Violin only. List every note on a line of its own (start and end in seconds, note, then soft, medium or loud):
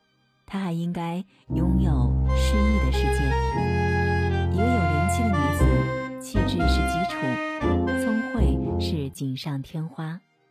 2.28 2.88 C5 medium
2.93 3.28 G#4 medium
3.30 3.53 A#4 medium
3.54 4.26 G#4 medium
4.30 4.42 G4 soft
4.58 5.30 F4 soft
5.33 5.57 D4 medium
5.59 6.07 C4 medium
6.36 6.47 D#4 medium
6.63 7.09 F4 medium
7.12 7.59 D#4 medium
7.61 7.73 D4 medium
7.87 8.35 C4 medium